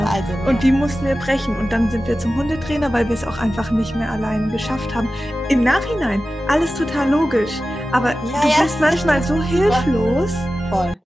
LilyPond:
<<
  \new Staff \with { instrumentName = "Pipe organ" } { \time 4/4 \key aes \major \tempo 4 = 110 << { aes''8 des''8 aes''8 des''8 aes''8 des''8 aes''8 des''8 | bes''8 ees''8 g''8 ees''8 bes''8 ees''8 g''8 ees''8 | aes''16 ees''16 c''16 aes''16 c'''16 ees''16 c''16 aes''16 ees''16 c''16 ees16 aes''16 c'''16 ees''16 c''16 aes''16 | aes''16 ees''16 c''16 aes''16 c'''16 ees''16 c''16 aes''16 ees''16 c''16 c'16 aes''16 c'''16 ees''16 c''16 aes''16 |
aes''16 f''16 c''16 aes''16 c'''16 f''16 c''16 aes''16 f''16 c''16 c16 aes''16 c'''16 f''16 c''16 aes''16 | } \\ { \tuplet 3/2 { f,4 aes8 } r4 \tuplet 3/2 { f,8 des'8 aes8 } r4 | \tuplet 3/2 { ees,4 bes8 } r4 \tuplet 3/2 { bes,8 r8 bes8 } r4 | aes,16 c'16 ees'16 r8 ees'16 c'16 ees'16 ees16 c'16 ees'16 r8 ees'16 c'16 ees'16 | c16 c'16 ees'16 r8 ees'16 c'16 ees'16 c16 c'16 ees'16 r8 ees'16 c'16 ees'16 |
f,16 c'16 r4 c'16 r16 c16 c'16 r4 c'16 r16 | } >> }
  \new Staff \with { instrumentName = "Pipe organ" } { \clef bass \time 4/4 \key aes \major f,,2 f,,2 | ees,,1 | aes,,1 | c,2 c,2 |
f,,1 | }
>>